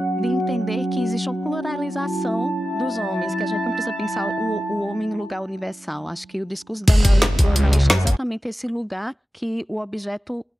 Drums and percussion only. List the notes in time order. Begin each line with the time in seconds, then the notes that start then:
6.88 kick, closed hi-hat, crash
7.05 kick, closed hi-hat
7.22 snare, closed hi-hat
7.39 kick, closed hi-hat
7.56 closed hi-hat
7.73 closed hi-hat
7.90 snare, closed hi-hat
8.07 kick, closed hi-hat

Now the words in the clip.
de entender que existe uma pluralização dos homens, que a gente não precisa pensar o, o homem em lugar universal. Acho que o discurso do, anali do analista é exatamente esse lugar que o objeto